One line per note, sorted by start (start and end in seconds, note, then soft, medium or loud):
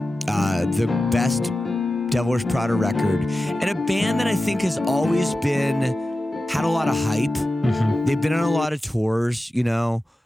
0.00 0.87 D3 medium
0.00 0.34 F3 soft
0.00 0.35 A3 soft
0.00 0.37 D4 medium
0.00 0.38 F4 medium
0.35 0.62 F3 medium
0.35 0.61 A3 medium
0.35 0.61 D4 medium
0.35 0.59 F4 medium
0.60 0.86 F3 soft
0.60 0.88 A3 soft
0.60 0.88 D4 soft
0.60 0.87 F4 medium
0.86 1.40 A#2 medium
0.86 1.44 D3 medium
0.86 1.39 F3 medium
0.86 1.39 A#3 medium
0.86 1.40 C4 medium
0.86 1.41 F4 medium
1.39 1.66 F3 medium
1.39 1.66 A#3 medium
1.39 1.65 C4 medium
1.39 1.64 F4 medium
1.65 2.42 F3 soft
1.65 2.43 A#3 medium
1.65 2.44 C4 medium
1.65 2.44 F4 medium
2.43 2.70 F3 soft
2.43 2.70 A#3 medium
2.43 2.69 C4 medium
2.43 2.68 F4 medium
2.69 2.95 F3 soft
2.69 2.95 A#3 medium
2.69 2.96 C4 medium
2.69 2.95 F4 medium
2.94 3.47 D3 medium
2.94 3.45 A3 medium
2.94 3.47 D4 medium
2.94 3.47 F4 medium
2.94 3.49 A4 medium
3.46 3.73 A3 medium
3.46 3.74 D4 medium
3.46 3.74 F4 medium
3.46 3.72 A4 medium
3.73 4.01 D4 soft
3.73 4.01 F4 medium
3.73 4.00 A4 medium
3.99 4.52 A2 medium
3.99 5.02 E3 medium
3.99 4.51 A3 medium
3.99 4.51 C#4 medium
3.99 4.53 E4 medium
3.99 4.54 A4 medium
4.51 4.78 A3 medium
4.51 4.78 C#4 medium
4.51 4.77 E4 medium
4.51 4.75 A4 medium
4.77 5.03 A3 soft
4.77 5.03 C#4 medium
4.77 5.04 E4 soft
4.77 5.04 A4 medium
5.03 5.30 D3 medium
5.03 5.30 A3 medium
5.03 5.30 C4 medium
5.03 5.29 E4 medium
5.03 5.27 A4 medium
5.29 5.55 C4 soft
5.29 5.56 E4 soft
5.29 5.56 A4 medium
5.55 5.82 A3 medium
5.55 5.82 C4 medium
5.55 5.80 E4 medium
5.55 5.79 A4 medium
5.80 6.34 C4 soft
5.80 6.33 E4 medium
5.80 6.32 A4 medium
6.32 6.57 C4 soft
6.32 6.58 E4 soft
6.32 6.59 A4 medium
6.57 6.84 A3 medium
6.57 6.84 C4 medium
6.57 6.84 E4 medium
6.57 6.82 A4 medium
6.83 8.66 D3 medium
6.83 7.38 A3 medium
6.83 7.39 D4 medium
6.83 7.37 F4 medium
6.83 7.35 A4 medium
7.36 7.63 D4 soft
7.36 7.64 F4 medium
7.36 7.63 A4 medium
7.63 7.90 A3 medium
7.63 7.90 D4 medium
7.63 7.89 F4 medium
7.63 7.87 A4 medium
7.88 8.44 D4 medium
7.88 8.42 F4 medium
7.88 8.39 A4 medium
8.41 8.66 D4 soft
8.41 8.66 F4 medium
8.41 8.66 A4 medium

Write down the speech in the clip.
uh, the best Devil Wears Prada record, and a band that I think has always been had a lot of hype. Mhm. They've been on a lot of tours, you know.